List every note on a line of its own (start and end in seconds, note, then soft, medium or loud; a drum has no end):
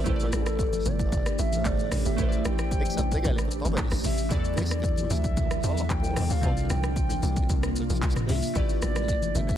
0.00 2.13 A3 medium
0.00 0.19 A#4 medium
0.00 0.15 D5 medium
0.05 0.31 A1 loud
0.05 4.27 A3 medium
0.05 9.56 D4 medium
0.05 2.14 E4 medium
0.05 4.27 G4 medium
0.05 2.15 G4 medium
0.05 0.31 A4 medium
0.05 2.16 B4 medium
0.05 kick loud
0.05 low conga medium
0.05 shaker medium
0.10 0.14 C5 medium
0.16 2.19 D5 medium
0.16 shaker medium
0.33 0.83 A1 loud
0.33 0.88 A4 medium
0.33 cross-stick loud
0.33 high conga medium
0.33 shaker medium
0.46 cross-stick loud
0.46 shaker medium
0.59 kick loud
0.59 shaker medium
0.73 high conga medium
0.73 shaker medium
0.85 1.36 G1 loud
0.85 1.39 D5 loud
0.85 high conga medium
0.85 low conga medium
0.85 shaker medium
0.99 kick medium
0.99 shaker medium
1.12 kick loud
1.12 low conga medium
1.12 shaker medium
1.26 cross-stick loud
1.26 shaker medium
1.39 1.64 A1 loud
1.39 1.67 E5 loud
1.39 shaker medium
1.53 high conga medium
1.53 shaker medium
1.65 1.91 G1 loud
1.65 2.06 D5 loud
1.65 kick loud
1.65 clap medium
1.65 shaker medium
1.78 high conga medium
1.78 shaker soft
1.92 2.05 A1 medium
1.92 cross-stick medium
1.92 open hi-hat medium
1.92 high conga medium
1.92 low conga medium
1.92 shaker loud
2.05 2.18 G1 medium
2.05 2.47 E5 loud
2.05 shaker medium
2.16 2.44 A1 loud
2.16 4.26 A3 medium
2.16 4.27 E4 medium
2.16 4.27 G4 medium
2.16 kick loud
2.16 low conga medium
2.16 shaker medium
2.21 4.28 B4 medium
2.21 2.27 C5 medium
2.29 4.32 D5 medium
2.29 shaker medium
2.45 2.96 A1 loud
2.45 3.25 G5 loud
2.45 cross-stick loud
2.45 high conga medium
2.45 shaker medium
2.59 cross-stick loud
2.59 shaker medium
2.71 kick loud
2.71 shaker medium
2.85 high conga medium
2.85 shaker medium
2.98 3.23 A1 loud
2.98 high conga medium
2.98 low conga medium
2.98 shaker medium
3.12 kick loud
3.12 shaker medium
3.24 3.63 A1 loud
3.24 kick loud
3.24 low conga medium
3.24 shaker medium
3.38 cross-stick loud
3.38 shaker medium
3.51 shaker loud
3.65 3.77 G1 medium
3.65 high conga medium
3.65 shaker medium
3.78 kick loud
3.78 clap loud
3.78 shaker medium
3.91 4.04 A1 medium
3.91 cross-stick medium
3.91 high conga medium
3.91 shaker soft
4.04 4.30 A1 medium
4.04 4.33 E5 medium
4.04 open hi-hat medium
4.04 high conga medium
4.04 low conga medium
4.04 shaker loud
4.18 shaker medium
4.29 4.56 E2 loud
4.29 6.38 E3 medium
4.29 6.41 E3 medium
4.29 6.41 F#3 medium
4.29 6.40 F#3 medium
4.29 6.39 E4 medium
4.29 6.41 A4 medium
4.29 4.57 D5 medium
4.29 kick loud
4.29 low conga medium
4.29 shaker medium
4.33 4.39 G#4 soft
4.33 6.41 D5 medium
4.39 6.44 A4 medium
4.45 shaker soft
4.57 5.08 E2 loud
4.57 5.13 D5 loud
4.57 cross-stick loud
4.57 high conga medium
4.57 shaker medium
4.71 cross-stick loud
4.71 shaker medium
4.84 kick loud
4.84 shaker medium
4.97 high conga medium
4.97 shaker medium
5.10 5.61 D2 loud
5.10 5.64 E5 loud
5.10 high conga medium
5.10 low conga medium
5.10 shaker medium
5.24 kick loud
5.24 shaker medium
5.37 kick loud
5.37 low conga medium
5.37 shaker medium
5.51 cross-stick loud
5.51 shaker medium
5.64 5.89 E2 medium
5.64 5.92 E5 loud
5.64 shaker loud
5.77 high conga medium
5.77 shaker medium
5.90 6.15 D2 loud
5.90 6.33 G5 loud
5.90 kick loud
5.90 clap medium
5.90 shaker medium
6.03 high conga medium
6.03 shaker soft
6.16 6.30 E2 medium
6.16 cross-stick loud
6.16 open hi-hat medium
6.16 high conga medium
6.16 low conga medium
6.16 shaker loud
6.30 6.43 D2 medium
6.30 6.72 F5 loud
6.30 shaker medium
6.41 6.68 C2 loud
6.41 8.51 C3 medium
6.41 8.54 C3 medium
6.41 8.54 A#3 medium
6.41 8.51 C4 medium
6.41 8.54 F4 medium
6.41 8.52 F4 medium
6.41 kick loud
6.41 low conga medium
6.41 shaker medium
6.45 8.53 A#4 medium
6.45 8.53 D5 medium
6.57 shaker soft
6.70 7.20 C2 loud
6.70 7.50 G5 loud
6.70 cross-stick loud
6.70 high conga medium
6.70 shaker medium
6.84 cross-stick loud
6.84 shaker medium
6.96 kick loud
6.96 shaker medium
7.10 high conga medium
7.10 shaker medium
7.23 7.48 C2 loud
7.23 high conga medium
7.23 low conga medium
7.23 shaker medium
7.37 kick loud
7.37 shaker medium
7.49 7.88 C2 medium
7.49 kick loud
7.49 low conga medium
7.49 shaker medium
7.63 cross-stick loud
7.63 shaker medium
7.76 shaker loud
7.90 8.02 A#1 medium
7.90 high conga medium
7.90 shaker medium
8.02 8.16 C2 loud
8.02 kick loud
8.02 clap loud
8.02 shaker medium
8.15 cross-stick medium
8.15 mid tom medium
8.15 high conga medium
8.15 shaker soft
8.29 8.42 C2 medium
8.29 8.58 E5 medium
8.29 open hi-hat medium
8.29 high conga medium
8.29 low conga medium
8.29 shaker loud
8.43 shaker medium
8.54 8.81 A1 loud
8.54 9.56 A3 medium
8.54 9.56 E4 medium
8.54 9.56 G4 medium
8.54 8.83 D5 medium
8.54 kick loud
8.54 low conga medium
8.54 shaker medium
8.58 9.56 B4 medium
8.58 9.56 D5 medium
8.69 shaker soft
8.82 9.33 A1 loud
8.82 9.37 D5 loud
8.82 cross-stick medium
8.82 high conga medium
8.82 shaker medium
8.96 cross-stick loud
8.96 shaker medium
9.08 kick loud
9.08 shaker medium
9.22 high conga medium
9.22 shaker medium
9.35 9.56 G1 medium
9.35 9.56 E5 loud
9.35 high conga medium
9.35 low conga medium
9.35 shaker medium
9.49 kick loud
9.49 shaker medium